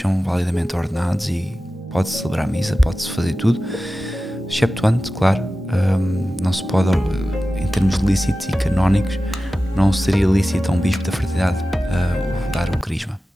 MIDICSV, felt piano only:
0, 0, Header, 1, 2, 480
1, 0, Start_track
1, 0, Key_signature, -4, "major"
1, 0, Tempo, 400000
1, 637, Time_signature, 4, 2, 24, 8
1, 15372, End_track
2, 0, Start_track
2, 0, Title_t, "Felt piano"
2, 0, Program_c, 0, 0
2, 635, Note_on_c, 0, 68, 97
2, 1087, Note_off_c, 0, 68, 0
2, 1118, Note_on_c, 0, 72, 77
2, 1569, Note_off_c, 0, 72, 0
2, 2565, Note_on_c, 0, 73, 84
2, 3013, Note_off_c, 0, 73, 0
2, 3046, Note_on_c, 0, 72, 71
2, 3493, Note_off_c, 0, 72, 0
2, 4486, Note_on_c, 0, 70, 101
2, 4933, Note_off_c, 0, 70, 0
2, 4956, Note_on_c, 0, 73, 80
2, 5408, Note_off_c, 0, 73, 0
2, 6394, Note_on_c, 0, 75, 107
2, 6847, Note_off_c, 0, 75, 0
2, 6888, Note_on_c, 0, 72, 74
2, 7795, Note_off_c, 0, 72, 0
2, 8313, Note_on_c, 0, 68, 104
2, 8766, Note_off_c, 0, 68, 0
2, 8794, Note_on_c, 0, 72, 75
2, 9247, Note_off_c, 0, 72, 0
2, 10242, Note_on_c, 0, 73, 90
2, 10691, Note_off_c, 0, 73, 0
2, 10723, Note_on_c, 0, 72, 75
2, 11171, Note_off_c, 0, 72, 0
2, 12162, Note_on_c, 0, 70, 97
2, 12611, Note_off_c, 0, 70, 0
2, 12632, Note_on_c, 0, 73, 80
2, 13086, Note_off_c, 0, 73, 0
2, 14076, Note_on_c, 0, 75, 107
2, 14528, Note_off_c, 0, 75, 0
2, 14569, Note_on_c, 0, 72, 80
2, 15372, Note_off_c, 0, 72, 0
2, 15372, End_track
0, 0, End_of_file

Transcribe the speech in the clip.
são validamente ordenados e pode-se celebrar missa, pode-se fazer tudo, exceptuante, claro, um, não se pode, em termos lícitos e canónicos, não seria lícito a um bispo da fraternidade uh, dar o crisma,